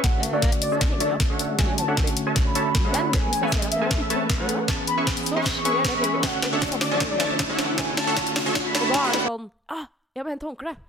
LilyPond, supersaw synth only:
\new Staff \with { instrumentName = "Supersaw synth" } { \time 4/4 \key d \lydian \tempo 4 = 155 <d' a' fis''>16 r8 <d' a' cis'' e'' fis''>16 r8. <d' a' cis'' e'' a''>8. <d' a' cis'' e'' a''>16 r8 <d' a' cis'' e'' fis''>8. | <d' a' cis'' e'' fis''>16 r8 <d' a' cis'' e'' fis''>16 r8. <d' a' cis'' e'' a''>8. <d' a' cis'' e'' a''>16 r8 <d' a' cis'' e'' fis''>8. | <a a' b' cis'' gis''>16 r8 <a a' b' cis'' gis''>16 r8. <a a' b' cis'' a''>8. <a a' b' cis'' a''>16 r8 <a a' b' cis'' fis''>8. | <cis' gis' b' e'' cis'''>16 r8 <cis' gis' b' e'' cis'''>16 r8. <cis' gis' b' e'' cis'''>8. <cis' gis' b' e'' cis'''>16 r8 <cis' gis' b' e'' b''>8. |
<d' a' cis'' e'' fis''>16 r8 <d' a' cis'' e'' fis''>16 r8. <d' a' cis'' e'' a''>8. <d' a' cis'' e'' a''>16 r8 <d' a' cis'' e'' fis''>8. | <d' a' cis'' fis''>16 r8 <d' a' cis'' e'' fis''>16 r8. <d' a' cis'' e'' a''>8. <d' a' cis'' e'' a''>16 r8 <d' a' cis'' e'' fis''>8. | }